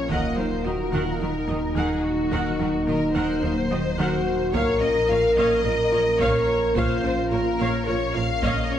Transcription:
Already playing: detuned saw bass A#1, violin section C#5
0.09 detuned saw bass D#1, double bass section D#2, synth arpeggio sound D#3, cello section D#3, ambient pad F#3 A#3 D#4 A#4, french horn section A#3, viola section A#4 F#5, violin section D#5, taiko
0.37 double bass section D#2, cello section D#3, synth arpeggio sound F#3, viola section D#4 A#4, violin section C5
0.65 double bass section D#2, cello section D#3, synth arpeggio sound A#3, viola section F#4 D#5, french horn section F#4, violin section A#4
0.92 double bass section D#2, synth arpeggio sound D#3, cello section D#3, viola section A#4 F#5, taiko
1.07 french horn section F4
1.20 double bass section D#2, cello section D#3, synth arpeggio sound D#4, french horn section D#4, viola section D#4 A#4
1.48 double bass section D#2, cello section D#3, synth arpeggio sound A#3, viola section F#4 D#5
1.75 double bass section D#2, synth arpeggio sound D#3, cello section D#3, violin section G#4, viola section A#4 F#5
2.03 violin section F#4
2.31 double bass section D#2, synth arpeggio sound D#3, cello section D#3, french horn section D#4, viola section A#4 F#5
2.59 double bass section D#2, cello section D#3, synth arpeggio sound F#3, viola section D#4 A#4
2.87 double bass section D#2, cello section D#3, synth arpeggio sound A#3, viola section F#4 D#5, violin section A#4
3.15 double bass section D#2, synth arpeggio sound D#3, cello section D#3, viola section A#4 F#5, violin section C5
3.43 double bass section D#2, cello section D#3, french horn section A#3, synth arpeggio sound D#4, viola section D#4 A#4
3.70 double bass section D#2, cello section D#3, synth arpeggio sound A#3, french horn section D#4, viola section F#4 D#5
3.98 double bass section D#2, cello section D#3, synth arpeggio sound D#3, french horn section F#4, viola section A#4 F#5
4.53 double bass section A#1, detuned saw bass A#1, cello section A#2, ambient pad F3 A#3 C#4 A#4, synth arpeggio sound A#3, french horn section A#4, viola section C#5 F5, violin section C#5, taiko
4.81 double bass section A#1, cello section A#2, synth arpeggio sound C#4, viola section F4 A#4, violin section D#5
5.09 double bass section A#1, cello section A#2, synth arpeggio sound F4, viola section A#4 C#5, violin section F5
5.37 double bass section A#1, cello section A#2, synth arpeggio sound A#3, viola section C#5 F5, violin section D#5
5.64 double bass section A#1, cello section A#2, viola section F4 A#4, french horn section A#4, synth arpeggio sound A#4
5.92 double bass section A#1, cello section A#2, synth arpeggio sound F4, viola section A#4 C#5
6.20 double bass section A#1, cello section A#2, synth arpeggio sound A#3, violin section C#5, viola section C#5 F5, taiko
6.75 double bass section A#1, cello section A#2, synth arpeggio sound A#3, french horn section F4, violin section C5, viola section C#5 F5, taiko
7.03 double bass section A#1, cello section A#2, synth arpeggio sound C#4, viola section F4 A#4
7.31 double bass section A#1, cello section A#2, synth arpeggio sound F4, viola section A#4 C#5, violin section A#4
7.59 double bass section A#1, cello section A#2, synth arpeggio sound A#3, viola section C#5 F5
7.87 double bass section A#1, cello section A#2, french horn section F4, viola section F4 A#4, synth arpeggio sound A#4, violin section C#5
8.14 double bass section A#1, cello section A#2, synth arpeggio sound F4, viola section A#4 C#5, violin section F5
8.42 double bass section A#1, cello section A#2, synth arpeggio sound A#3, viola section C#5 F5, violin section D#5, taiko
8.69 french horn section C#4, violin section C#5

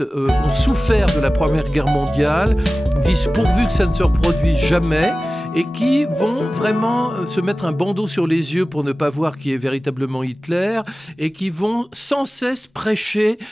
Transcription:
0.25 808-style bass F#1, harp C#3 A3, soft synth lead A4, grand piano F#5, kick, closed hi-hat
0.30 harp F#4 C#5
0.49 grand piano E5, closed hi-hat
0.59 808-style bass F#1, kick
0.68 soft synth lead B4, closed hi-hat
0.88 808-style bass F#1, kick, closed hi-hat
0.99 808-style bass F#1, kick
1.08 grand piano D5, snare, closed hi-hat
1.18 808-style bass G#1
1.28 808-style bass F#1, soft synth lead A4, kick
1.38 grand piano C#5
1.47 grand piano A4, soft synth lead C#5, closed hi-hat
1.67 soft synth lead B4, open hi-hat
1.87 soft synth lead C#5, grand piano F#5, closed hi-hat
2.07 808-style bass C#2, grand piano E5, closed hi-hat
2.26 soft synth lead A4, closed hi-hat
2.46 808-style bass C#2, kick, closed hi-hat
2.66 grand piano D5, snare, closed hi-hat
2.85 808-style bass F#1, soft synth lead D5, kick, closed hi-hat
2.96 grand piano C#5
3.05 808-style bass F#1, grand piano B4, soft synth lead C#5, kick, closed hi-hat
3.25 grand piano A4, soft synth lead D5, closed hi-hat
3.35 808-style bass A2, cross-stick, closed hi-hat
3.41 808-style bass D1, harp E3 A3, kick
3.45 harp F#4 D5, grand piano F#5, closed hi-hat
3.65 grand piano E5, closed hi-hat
3.75 808-style bass D1, kick
3.84 closed hi-hat
4.04 808-style bass A1, kick, closed hi-hat
4.14 808-style bass D1, kick
4.24 grand piano D5, snare, closed hi-hat
4.34 808-style bass F#1
4.43 808-style bass A1, kick
4.54 grand piano C#5
4.61 harp E3 A3 F#4 D5, grand piano A4, closed hi-hat
4.83 open hi-hat
4.99 harp E3 B3
5.03 harp F#4 B4, grand piano F#5
5.22 grand piano E5
5.81 grand piano D5
6.12 grand piano C#5
6.20 grand piano B4
6.39 harp E3 B3 F#4 B4, grand piano A4
6.53 harp C#3
6.58 harp A3, grand piano A4
6.63 harp F#4
6.68 harp A4

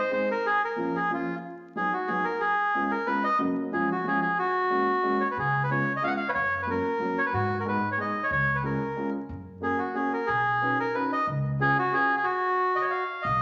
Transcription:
0.00 bandoneon C5
0.11 upright piano G#3 C4 D#4 G#4, bandoneon C5
0.31 bandoneon A#4
0.46 bandoneon G#4
0.64 bandoneon A#4
0.76 upright piano F3 A#3 C#4 F4
0.96 bandoneon G#4
1.10 upright piano F3 A#3 C#4 F4, bandoneon F4
1.75 upright piano F#3 B3 D#4 F#4, bandoneon G#4
1.93 bandoneon F#4
2.07 upright piano F#3 B3 D#4 F#4, bandoneon G#4
2.24 bandoneon A#4
2.40 bandoneon G#4
2.74 upright piano G#3 B3 C#4 F4
2.91 bandoneon A#4
3.06 upright piano G#3 B3 C#4 F4, bandoneon B4
3.24 bandoneon D#5
3.39 upright piano C#3 F#3 A#3 C#4 F#4
3.72 upright piano F3 G#3 C#4 F4, bandoneon G#4
3.91 bandoneon F#4
4.04 upright piano F3 G#3 C#4 F4, bandoneon G#4
4.22 bandoneon G#4
4.39 bandoneon F#4
4.70 upright piano G#3 A#3 C#4 F#4
5.03 upright piano G#3 A#3 C#4 F#4
5.20 bandoneon C#5
5.31 bandoneon B4
5.37 upright bass C#2, bandoneon G#4
5.63 bandoneon B4
5.70 upright piano G#3 B3 C#4 F4, bandoneon C#5
5.96 bandoneon D#5
6.02 upright piano G#3 B3 C#4 F4, bandoneon F5
6.07 bandoneon F#5
6.17 bandoneon F5
6.28 bandoneon B4 C#5
6.34 upright bass F#2, bandoneon C#5
6.62 bandoneon B4
6.67 upright piano F#3 A#3 C#4 F#4, bandoneon A#4
6.99 upright piano F#3 A#3 C#4 F#4
7.18 bandoneon C#5
7.26 bandoneon B4
7.33 upright bass G#2, bandoneon F#4
7.60 bandoneon A#4
7.65 upright piano G#3 B3 D#4 G#4, bandoneon B4
7.92 bandoneon C#5
7.97 upright piano G#3 B3 D#4 G#4, bandoneon D#5
8.23 bandoneon C#5
8.31 upright bass C#2, bandoneon C#5
8.55 bandoneon B4
8.63 upright piano G#3 C#4 F4 G#4, bandoneon A#4
8.96 upright piano G#3 C#4 F4 G#4
9.29 upright bass F#2
9.61 upright piano A#3 C#4 F#4 A#4, bandoneon G#4
9.78 bandoneon F#4
9.94 upright piano A#3 C#4 F#4 A#4, bandoneon G#4
10.13 bandoneon A#4
10.26 upright bass B1, bandoneon G#4
10.61 upright piano C#4 D#4 F#4 B4
10.80 bandoneon A#4
10.95 upright piano C#4 D#4 F#4 B4, bandoneon B4
11.12 bandoneon D#5
11.27 upright bass C#2
11.59 upright piano C#4 F4 G#4 B4, bandoneon G#4
11.78 bandoneon F#4
11.92 upright piano C#4 F4 G#4 B4, bandoneon G#4
12.17 bandoneon G#4
12.23 bandoneon F#4
12.76 bandoneon D#5
12.82 bandoneon C#5
12.90 bandoneon F5
13.22 upright bass B1, bandoneon D#5

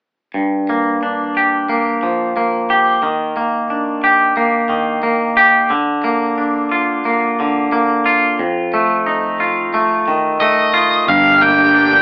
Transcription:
0.34 clean electric guitar G2
0.69 clean electric guitar A#3
1.03 clean electric guitar D4
1.37 clean electric guitar G4
1.69 clean electric guitar A#3
2.03 clean electric guitar F3
2.37 clean electric guitar A#3
2.70 clean electric guitar G4
3.03 clean electric guitar D#3
3.37 clean electric guitar A#3
3.70 clean electric guitar D4
4.04 clean electric guitar G4
4.37 clean electric guitar A#3
4.69 clean electric guitar D#3
5.03 clean electric guitar A#3
5.37 clean electric guitar G4
5.70 clean electric guitar D3
6.04 clean electric guitar A#3
6.38 clean electric guitar D4
6.72 clean electric guitar F4
7.05 clean electric guitar A#3
7.40 clean electric guitar D3
7.72 clean electric guitar A#3
8.06 clean electric guitar F4
8.39 clean electric guitar F2
8.74 clean electric guitar A3
9.06 clean electric guitar D#4
9.40 clean electric guitar F4
9.74 clean electric guitar A3
10.08 clean electric guitar D#3
10.40 clean electric guitar A3, lead electric guitar D#5
10.74 clean electric guitar F4
11.06 fingered electric bass G1, clean electric guitar G2, string section F3 A#3 D4 G4, lead electric guitar F5
11.41 clean electric guitar A#3, lead electric guitar G5
11.74 clean electric guitar D4

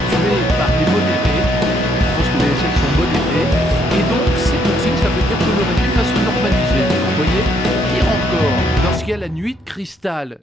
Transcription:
Already playing: distorted electric guitar B2 F#3 B3
0.11 picked electric bass B1, distorted electric guitar B2 F#3 B3, snare, open hi-hat
0.30 picked electric bass B1, distorted electric guitar B2 F#3 B3, soft synth lead B4
0.40 soft synth lead C#5
0.50 picked electric bass B1, distorted electric guitar B2 F#3 B3, soft synth lead D#5, kick, open hi-hat
0.68 picked electric bass B1, distorted electric guitar B2 F#3 B3, kick
0.87 picked electric bass F#2, distorted electric guitar B2 F#3 B3, snare, open hi-hat
1.05 distorted electric guitar B2 F#3 B3, soft synth lead D#5
1.25 picked electric bass B1, distorted electric guitar B2 F#3 B3, kick, open hi-hat
1.44 picked electric bass B1, distorted electric guitar B2 F#3 B3, kick
1.62 picked electric bass B1, distorted electric guitar B2 F#3 B3, snare, open hi-hat
1.83 picked electric bass B1, distorted electric guitar B2 F#3 B3
2.01 picked electric bass F#1, distorted electric guitar B2 F#3 B3, kick, open hi-hat
2.20 picked electric bass B1, distorted electric guitar B2 F#3 B3, kick
2.38 picked electric bass B1, distorted electric guitar B2 F#3 B3, snare, open hi-hat
2.58 picked electric bass B1, distorted electric guitar B2 F#3 B3
2.76 picked electric bass E1, distorted electric guitar E2 B2 E3, kick, crash
2.95 picked electric bass E1, distorted electric guitar E2 B2 E3, kick
3.14 picked electric bass E1, distorted electric guitar E2 B2 E3, snare, open hi-hat
3.33 picked electric bass E1, distorted electric guitar E2 B2 E3, soft synth lead B4
3.43 soft synth lead C#5
3.52 picked electric bass E1, distorted electric guitar E2 B2 E3, soft synth lead D#5, kick, open hi-hat
3.71 picked electric bass E1, distorted electric guitar E2 B2 E3, kick
3.82 soft synth lead E5
3.90 picked electric bass B1, distorted electric guitar E2 B2 E3, snare, open hi-hat
4.09 distorted electric guitar E2 B2 E3, soft synth lead B4
4.27 picked electric bass E1, distorted electric guitar E2 B2 E3, kick, open hi-hat
4.45 picked electric bass E1, distorted electric guitar E2 B2 E3, kick
4.64 picked electric bass E1, distorted electric guitar E2 B2 E3, snare, open hi-hat
4.83 picked electric bass E1, distorted electric guitar E2 B2 E3
5.01 picked electric bass B1, distorted electric guitar E2 B2 E3, kick, open hi-hat
5.19 picked electric bass E1, distorted electric guitar E2 B2 E3, kick
5.39 picked electric bass E1, distorted electric guitar E2 B2 E3, snare, open hi-hat
5.58 picked electric bass A#1, distorted electric guitar E2 B2 E3
5.77 picked electric bass B1, distorted electric guitar B2 F#3 B3, kick, open hi-hat
5.96 picked electric bass B1, distorted electric guitar B2 F#3 B3, kick
6.15 picked electric bass B1, distorted electric guitar B2 F#3 B3, snare, open hi-hat
6.33 picked electric bass B1, distorted electric guitar B2 F#3 B3, soft synth lead B4
6.45 soft synth lead C#5
6.51 picked electric bass B1, distorted electric guitar B2 F#3 B3, soft synth lead D#5, kick, open hi-hat
6.70 picked electric bass B1, distorted electric guitar B2 F#3 B3, kick
6.80 soft synth lead C#5
6.90 picked electric bass F#2, distorted electric guitar B2 F#3 B3, snare, open hi-hat
7.08 distorted electric guitar B2 F#3 B3, soft synth lead D#5
7.26 picked electric bass B1, distorted electric guitar B2 F#3 B3, kick, open hi-hat
7.45 picked electric bass B1, distorted electric guitar B2 F#3 B3, kick
7.63 picked electric bass B1, distorted electric guitar B2 F#3 B3, snare, open hi-hat
7.83 picked electric bass B1, distorted electric guitar B2 F#3 B3
8.02 picked electric bass F#1, distorted electric guitar B2 F#3 B3, kick, snare
8.21 picked electric bass B1, distorted electric guitar B2 F#3 B3
8.39 picked electric bass B1, distorted electric guitar B2 F#3 B3, mid tom
8.58 picked electric bass B1, distorted electric guitar B2 F#3 B3, floor tom
8.77 picked electric bass E1, distorted electric guitar E2 B2 E3, soft synth lead E5, kick, crash

